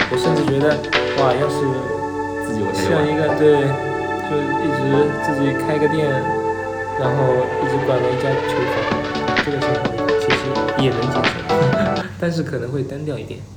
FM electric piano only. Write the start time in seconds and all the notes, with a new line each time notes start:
0.24 B2 D4 F#4 A4 C#5
0.61 B2 D4 F#4 A4 B4
0.95 B2 D4 F#4 A4 B4
1.18 D3 D4 F#4 A4 B4
1.41 D3 D4 F#4 A4 C#5
3.29 E3 E4 F#4 G4 D5
4.93 A3 E4 G4 A4 C5
7.04 B2 D4 F#4 A4 B4
8.91 D3 D4 F#4 A4 C#5
9.28 D3 D4 F#4 A4 C#5
9.62 D3 D4 F#4 A4 D5
9.98 D3 D4 F#4 A4 C#5
10.32 D3 D4 F#4 A4 C#5
10.56 E3 D4 F#4 A4 B4
10.79 E3 E4 F#4 G4 D5
11.15 E3 E4 F#4 G4 D5
11.49 E3 E4 F#4 G4 E5
11.86 E3 E4 F#4 G4 D5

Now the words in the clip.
我甚至觉得，哇，要是自己有个台球馆像一个对，就一直自己开个店，然后一直管了一家球房啊，这个生活其实也能接受。嗯但是可能会单调一点。